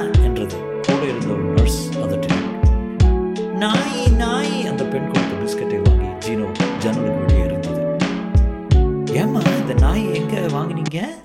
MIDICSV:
0, 0, Header, 1, 5, 480
1, 0, Start_track
1, 0, Tempo, 714286
1, 98, Time_signature, 4, 2, 24, 8
1, 7317, End_track
2, 0, Start_track
2, 0, Title_t, "Soft synth lead"
2, 0, Program_c, 0, 80
2, 0, Note_on_c, 0, 68, 81
2, 78, Note_off_c, 0, 68, 0
2, 115, Note_on_c, 0, 66, 99
2, 324, Note_off_c, 0, 66, 0
2, 352, Note_on_c, 0, 69, 79
2, 562, Note_off_c, 0, 69, 0
2, 589, Note_on_c, 0, 73, 89
2, 706, Note_off_c, 0, 73, 0
2, 729, Note_on_c, 0, 71, 73
2, 816, Note_off_c, 0, 71, 0
2, 836, Note_on_c, 0, 69, 93
2, 1280, Note_off_c, 0, 69, 0
2, 1310, Note_on_c, 0, 73, 85
2, 1520, Note_off_c, 0, 73, 0
2, 2030, Note_on_c, 0, 66, 107
2, 2240, Note_off_c, 0, 66, 0
2, 2270, Note_on_c, 0, 69, 85
2, 2481, Note_off_c, 0, 69, 0
2, 2505, Note_on_c, 0, 73, 85
2, 2623, Note_off_c, 0, 73, 0
2, 2642, Note_on_c, 0, 71, 85
2, 2732, Note_off_c, 0, 71, 0
2, 2749, Note_on_c, 0, 69, 86
2, 3231, Note_on_c, 0, 68, 82
2, 3241, Note_off_c, 0, 69, 0
2, 3946, Note_on_c, 0, 66, 96
2, 3956, Note_off_c, 0, 68, 0
2, 4158, Note_off_c, 0, 66, 0
2, 4190, Note_on_c, 0, 69, 86
2, 4401, Note_off_c, 0, 69, 0
2, 4433, Note_on_c, 0, 71, 88
2, 4548, Note_off_c, 0, 71, 0
2, 4564, Note_on_c, 0, 71, 72
2, 4653, Note_off_c, 0, 71, 0
2, 4670, Note_on_c, 0, 73, 93
2, 5149, Note_on_c, 0, 74, 83
2, 5159, Note_off_c, 0, 73, 0
2, 5360, Note_off_c, 0, 74, 0
2, 5872, Note_on_c, 0, 66, 104
2, 6081, Note_off_c, 0, 66, 0
2, 6107, Note_on_c, 0, 69, 89
2, 6319, Note_off_c, 0, 69, 0
2, 6352, Note_on_c, 0, 73, 90
2, 6467, Note_off_c, 0, 73, 0
2, 6484, Note_on_c, 0, 71, 87
2, 6573, Note_off_c, 0, 71, 0
2, 6584, Note_on_c, 0, 69, 83
2, 7068, Note_on_c, 0, 68, 78
2, 7078, Note_off_c, 0, 69, 0
2, 7317, Note_off_c, 0, 68, 0
2, 7317, End_track
3, 0, Start_track
3, 0, Title_t, "Tine electric piano"
3, 0, Program_c, 1, 4
3, 0, Control_c, 1, 64, 127
3, 0, Note_on_c, 1, 54, 63
3, 0, Note_on_c, 1, 57, 59
3, 0, Note_on_c, 1, 64, 57
3, 0, Note_on_c, 1, 68, 72
3, 0, Note_on_c, 1, 71, 75
3, 94, Note_off_c, 1, 54, 0
3, 101, Note_off_c, 1, 57, 0
3, 106, Control_c, 1, 64, 0
3, 107, Note_off_c, 1, 71, 0
3, 108, Note_off_c, 1, 64, 0
3, 115, Note_off_c, 1, 68, 0
3, 224, Control_c, 1, 64, 127
3, 803, Note_on_c, 1, 52, 83
3, 813, Note_on_c, 1, 59, 77
3, 822, Note_on_c, 1, 61, 69
3, 833, Note_on_c, 1, 62, 68
3, 845, Note_on_c, 1, 69, 80
3, 925, Note_off_c, 1, 52, 0
3, 931, Note_off_c, 1, 59, 0
3, 935, Note_off_c, 1, 61, 0
3, 941, Note_off_c, 1, 62, 0
3, 942, Note_on_c, 1, 52, 73
3, 947, Note_off_c, 1, 69, 0
3, 952, Note_on_c, 1, 59, 61
3, 963, Note_on_c, 1, 61, 67
3, 972, Note_on_c, 1, 62, 72
3, 983, Note_on_c, 1, 69, 78
3, 1246, Note_off_c, 1, 52, 0
3, 1251, Note_off_c, 1, 59, 0
3, 1256, Note_off_c, 1, 61, 0
3, 1261, Note_off_c, 1, 62, 0
3, 1266, Note_off_c, 1, 69, 0
3, 1284, Note_on_c, 1, 52, 71
3, 1293, Note_on_c, 1, 59, 65
3, 1305, Note_on_c, 1, 61, 69
3, 1313, Note_on_c, 1, 62, 65
3, 1323, Note_on_c, 1, 68, 76
3, 1531, Note_off_c, 1, 52, 0
3, 1532, Note_on_c, 1, 55, 76
3, 1535, Note_off_c, 1, 59, 0
3, 1541, Note_off_c, 1, 61, 0
3, 1546, Note_off_c, 1, 62, 0
3, 1546, Control_c, 1, 64, 0
3, 1546, Note_on_c, 1, 58, 73
3, 1551, Note_off_c, 1, 68, 0
3, 1558, Note_on_c, 1, 65, 66
3, 1571, Note_on_c, 1, 69, 93
3, 1676, Control_c, 1, 64, 127
3, 1952, Note_off_c, 1, 55, 0
3, 1960, Note_off_c, 1, 58, 0
3, 1966, Note_off_c, 1, 65, 0
3, 1972, Note_off_c, 1, 69, 0
3, 2003, Note_on_c, 1, 54, 87
3, 2017, Note_on_c, 1, 57, 76
3, 2026, Control_c, 1, 64, 0
3, 2033, Note_on_c, 1, 64, 80
3, 2046, Note_on_c, 1, 80, 103
3, 2132, Control_c, 1, 64, 127
3, 2637, Note_off_c, 1, 54, 0
3, 2644, Note_off_c, 1, 57, 0
3, 2652, Note_off_c, 1, 64, 0
3, 2658, Note_off_c, 1, 80, 0
3, 2725, Note_on_c, 1, 54, 74
3, 2738, Note_on_c, 1, 57, 64
3, 2752, Note_on_c, 1, 64, 73
3, 2764, Note_on_c, 1, 68, 79
3, 2847, Note_off_c, 1, 54, 0
3, 2853, Note_off_c, 1, 57, 0
3, 2860, Note_off_c, 1, 64, 0
3, 2860, Note_on_c, 1, 54, 75
3, 2866, Note_off_c, 1, 68, 0
3, 2874, Note_on_c, 1, 57, 65
3, 2889, Note_on_c, 1, 64, 64
3, 2903, Note_on_c, 1, 71, 84
3, 3165, Note_off_c, 1, 54, 0
3, 3172, Note_off_c, 1, 57, 0
3, 3179, Note_off_c, 1, 64, 0
3, 3186, Note_off_c, 1, 71, 0
3, 3214, Note_on_c, 1, 54, 66
3, 3228, Note_on_c, 1, 57, 56
3, 3240, Note_on_c, 1, 64, 59
3, 3253, Note_on_c, 1, 71, 72
3, 3936, Note_off_c, 1, 54, 0
3, 3943, Note_off_c, 1, 57, 0
3, 3947, Control_c, 1, 64, 0
3, 3949, Note_off_c, 1, 64, 0
3, 3956, Note_off_c, 1, 71, 0
3, 4051, Control_c, 1, 64, 127
3, 4656, Note_on_c, 1, 52, 81
3, 4666, Note_on_c, 1, 59, 74
3, 4678, Note_on_c, 1, 61, 68
3, 4688, Note_on_c, 1, 62, 69
3, 4700, Note_on_c, 1, 69, 76
3, 4772, Note_off_c, 1, 52, 0
3, 4777, Note_off_c, 1, 59, 0
3, 4783, Note_off_c, 1, 61, 0
3, 4783, Note_on_c, 1, 52, 65
3, 4788, Note_off_c, 1, 62, 0
3, 4794, Note_off_c, 1, 69, 0
3, 4794, Note_on_c, 1, 59, 64
3, 4804, Note_on_c, 1, 61, 71
3, 4815, Note_on_c, 1, 62, 69
3, 4823, Note_on_c, 1, 69, 81
3, 5086, Note_off_c, 1, 52, 0
3, 5092, Note_off_c, 1, 59, 0
3, 5097, Note_off_c, 1, 61, 0
3, 5102, Note_off_c, 1, 62, 0
3, 5106, Note_off_c, 1, 69, 0
3, 5124, Note_on_c, 1, 52, 62
3, 5133, Note_on_c, 1, 59, 63
3, 5143, Note_on_c, 1, 64, 65
3, 5156, Note_on_c, 1, 62, 60
3, 5164, Note_on_c, 1, 66, 68
3, 5364, Note_on_c, 1, 54, 70
3, 5371, Note_off_c, 1, 52, 0
3, 5376, Note_off_c, 1, 59, 0
3, 5379, Note_on_c, 1, 57, 71
3, 5381, Note_off_c, 1, 64, 0
3, 5387, Note_off_c, 1, 62, 0
3, 5388, Control_c, 1, 64, 0
3, 5391, Note_off_c, 1, 66, 0
3, 5391, Note_on_c, 1, 64, 72
3, 5406, Note_on_c, 1, 68, 85
3, 5494, Control_c, 1, 64, 127
3, 5789, Note_off_c, 1, 54, 0
3, 5796, Note_off_c, 1, 57, 0
3, 5802, Note_off_c, 1, 64, 0
3, 5810, Note_off_c, 1, 68, 0
3, 5843, Note_on_c, 1, 50, 105
3, 5858, Note_on_c, 1, 57, 76
3, 5868, Control_c, 1, 64, 0
3, 5869, Note_on_c, 1, 61, 87
3, 5883, Note_on_c, 1, 66, 103
3, 5970, Control_c, 1, 64, 127
3, 6165, Note_off_c, 1, 50, 0
3, 6173, Note_off_c, 1, 57, 0
3, 6178, Note_off_c, 1, 61, 0
3, 6185, Note_off_c, 1, 66, 0
3, 6217, Note_on_c, 1, 50, 73
3, 6232, Note_on_c, 1, 57, 68
3, 6244, Note_on_c, 1, 61, 67
3, 6256, Note_on_c, 1, 64, 83
3, 7030, Note_off_c, 1, 50, 0
3, 7037, Note_off_c, 1, 57, 0
3, 7043, Note_off_c, 1, 61, 0
3, 7049, Note_off_c, 1, 64, 0
3, 7317, End_track
4, 0, Start_track
4, 0, Title_t, "String section"
4, 0, Program_c, 2, 48
4, 0, Note_on_c, 2, 54, 75
4, 0, Note_on_c, 2, 57, 72
4, 0, Note_on_c, 2, 64, 62
4, 0, Note_on_c, 2, 80, 79
4, 79, Note_off_c, 2, 54, 0
4, 80, Note_off_c, 2, 57, 0
4, 80, Note_off_c, 2, 80, 0
4, 94, Note_on_c, 2, 50, 74
4, 95, Note_on_c, 2, 57, 61
4, 95, Note_on_c, 2, 73, 71
4, 97, Note_on_c, 2, 71, 81
4, 1510, Note_off_c, 2, 64, 0
4, 1522, Note_off_c, 2, 50, 0
4, 1522, Note_off_c, 2, 57, 0
4, 1522, Note_off_c, 2, 73, 0
4, 1523, Note_off_c, 2, 71, 0
4, 1534, Note_on_c, 2, 69, 73
4, 1537, Note_on_c, 2, 55, 69
4, 1537, Note_on_c, 2, 58, 62
4, 1538, Note_on_c, 2, 65, 62
4, 2011, Note_off_c, 2, 69, 0
4, 2013, Note_off_c, 2, 55, 0
4, 2013, Note_off_c, 2, 58, 0
4, 2013, Note_off_c, 2, 65, 0
4, 2013, Note_on_c, 2, 54, 80
4, 2013, Note_on_c, 2, 57, 67
4, 2013, Note_on_c, 2, 80, 78
4, 2014, Note_on_c, 2, 64, 67
4, 3916, Note_off_c, 2, 57, 0
4, 3916, Note_off_c, 2, 80, 0
4, 3917, Note_off_c, 2, 54, 0
4, 3938, Note_on_c, 2, 59, 72
4, 3940, Note_on_c, 2, 50, 72
4, 3940, Note_on_c, 2, 57, 73
4, 3940, Note_on_c, 2, 69, 85
4, 5349, Note_off_c, 2, 64, 0
4, 5364, Note_off_c, 2, 59, 0
4, 5365, Note_off_c, 2, 50, 0
4, 5365, Note_off_c, 2, 57, 0
4, 5365, Note_off_c, 2, 69, 0
4, 5382, Note_on_c, 2, 68, 71
4, 5385, Note_on_c, 2, 54, 64
4, 5385, Note_on_c, 2, 57, 62
4, 5387, Note_on_c, 2, 64, 62
4, 5847, Note_off_c, 2, 57, 0
4, 5856, Note_off_c, 2, 68, 0
4, 5856, Note_on_c, 2, 57, 72
4, 5856, Note_on_c, 2, 61, 68
4, 5857, Note_off_c, 2, 54, 0
4, 5857, Note_on_c, 2, 66, 78
4, 5858, Note_off_c, 2, 64, 0
4, 5858, Note_on_c, 2, 50, 73
4, 7317, Note_off_c, 2, 50, 0
4, 7317, Note_off_c, 2, 57, 0
4, 7317, Note_off_c, 2, 61, 0
4, 7317, Note_off_c, 2, 66, 0
4, 7317, End_track
5, 0, Start_track
5, 0, Title_t, "Drums"
5, 95, Note_on_c, 9, 42, 84
5, 98, Note_on_c, 9, 36, 109
5, 162, Note_off_c, 9, 42, 0
5, 165, Note_off_c, 9, 36, 0
5, 336, Note_on_c, 9, 42, 46
5, 336, Note_on_c, 9, 82, 55
5, 403, Note_off_c, 9, 42, 0
5, 403, Note_off_c, 9, 82, 0
5, 565, Note_on_c, 9, 42, 69
5, 595, Note_on_c, 9, 38, 100
5, 632, Note_off_c, 9, 42, 0
5, 663, Note_off_c, 9, 38, 0
5, 722, Note_on_c, 9, 38, 40
5, 789, Note_off_c, 9, 38, 0
5, 814, Note_on_c, 9, 82, 57
5, 881, Note_off_c, 9, 82, 0
5, 1057, Note_on_c, 9, 36, 88
5, 1062, Note_on_c, 9, 42, 79
5, 1124, Note_off_c, 9, 36, 0
5, 1129, Note_off_c, 9, 42, 0
5, 1293, Note_on_c, 9, 42, 42
5, 1293, Note_on_c, 9, 82, 47
5, 1360, Note_off_c, 9, 42, 0
5, 1360, Note_off_c, 9, 82, 0
5, 1538, Note_on_c, 9, 42, 65
5, 1548, Note_on_c, 9, 38, 106
5, 1606, Note_off_c, 9, 42, 0
5, 1615, Note_off_c, 9, 38, 0
5, 1770, Note_on_c, 9, 36, 83
5, 1782, Note_on_c, 9, 82, 42
5, 1837, Note_off_c, 9, 36, 0
5, 1849, Note_off_c, 9, 82, 0
5, 2016, Note_on_c, 9, 42, 81
5, 2019, Note_on_c, 9, 36, 112
5, 2083, Note_off_c, 9, 42, 0
5, 2086, Note_off_c, 9, 36, 0
5, 2258, Note_on_c, 9, 42, 49
5, 2258, Note_on_c, 9, 82, 47
5, 2325, Note_off_c, 9, 42, 0
5, 2325, Note_off_c, 9, 82, 0
5, 2486, Note_on_c, 9, 42, 74
5, 2517, Note_on_c, 9, 38, 104
5, 2554, Note_off_c, 9, 42, 0
5, 2584, Note_off_c, 9, 38, 0
5, 2731, Note_on_c, 9, 36, 85
5, 2734, Note_on_c, 9, 82, 50
5, 2798, Note_off_c, 9, 36, 0
5, 2801, Note_off_c, 9, 82, 0
5, 2984, Note_on_c, 9, 42, 76
5, 3051, Note_off_c, 9, 42, 0
5, 3214, Note_on_c, 9, 42, 47
5, 3214, Note_on_c, 9, 82, 41
5, 3281, Note_off_c, 9, 42, 0
5, 3281, Note_off_c, 9, 82, 0
5, 3459, Note_on_c, 9, 42, 72
5, 3468, Note_on_c, 9, 38, 112
5, 3526, Note_off_c, 9, 42, 0
5, 3536, Note_off_c, 9, 38, 0
5, 3702, Note_on_c, 9, 82, 50
5, 3769, Note_off_c, 9, 82, 0
5, 3935, Note_on_c, 9, 42, 78
5, 3938, Note_on_c, 9, 36, 114
5, 4002, Note_off_c, 9, 42, 0
5, 4005, Note_off_c, 9, 36, 0
5, 4177, Note_on_c, 9, 42, 51
5, 4177, Note_on_c, 9, 82, 49
5, 4245, Note_off_c, 9, 42, 0
5, 4245, Note_off_c, 9, 82, 0
5, 4404, Note_on_c, 9, 42, 72
5, 4434, Note_on_c, 9, 38, 101
5, 4471, Note_off_c, 9, 42, 0
5, 4502, Note_off_c, 9, 38, 0
5, 4560, Note_on_c, 9, 38, 41
5, 4628, Note_off_c, 9, 38, 0
5, 4653, Note_on_c, 9, 82, 51
5, 4720, Note_off_c, 9, 82, 0
5, 4896, Note_on_c, 9, 36, 87
5, 4900, Note_on_c, 9, 42, 72
5, 4963, Note_off_c, 9, 36, 0
5, 4968, Note_off_c, 9, 42, 0
5, 5130, Note_on_c, 9, 42, 45
5, 5130, Note_on_c, 9, 82, 44
5, 5197, Note_off_c, 9, 42, 0
5, 5197, Note_off_c, 9, 82, 0
5, 5375, Note_on_c, 9, 42, 64
5, 5385, Note_on_c, 9, 38, 102
5, 5442, Note_off_c, 9, 42, 0
5, 5452, Note_off_c, 9, 38, 0
5, 5609, Note_on_c, 9, 36, 82
5, 5621, Note_on_c, 9, 82, 45
5, 5676, Note_off_c, 9, 36, 0
5, 5688, Note_off_c, 9, 82, 0
5, 5854, Note_on_c, 9, 42, 86
5, 5857, Note_on_c, 9, 36, 113
5, 5921, Note_off_c, 9, 42, 0
5, 5925, Note_off_c, 9, 36, 0
5, 6097, Note_on_c, 9, 42, 50
5, 6097, Note_on_c, 9, 82, 52
5, 6164, Note_off_c, 9, 42, 0
5, 6164, Note_off_c, 9, 82, 0
5, 6325, Note_on_c, 9, 42, 67
5, 6355, Note_on_c, 9, 38, 111
5, 6392, Note_off_c, 9, 42, 0
5, 6422, Note_off_c, 9, 38, 0
5, 6570, Note_on_c, 9, 36, 92
5, 6573, Note_on_c, 9, 82, 53
5, 6637, Note_off_c, 9, 36, 0
5, 6640, Note_off_c, 9, 82, 0
5, 6822, Note_on_c, 9, 42, 77
5, 6889, Note_off_c, 9, 42, 0
5, 7051, Note_on_c, 9, 42, 47
5, 7051, Note_on_c, 9, 82, 46
5, 7118, Note_off_c, 9, 42, 0
5, 7118, Note_off_c, 9, 82, 0
5, 7296, Note_on_c, 9, 42, 69
5, 7317, Note_off_c, 9, 42, 0
5, 7317, End_track
0, 0, End_of_file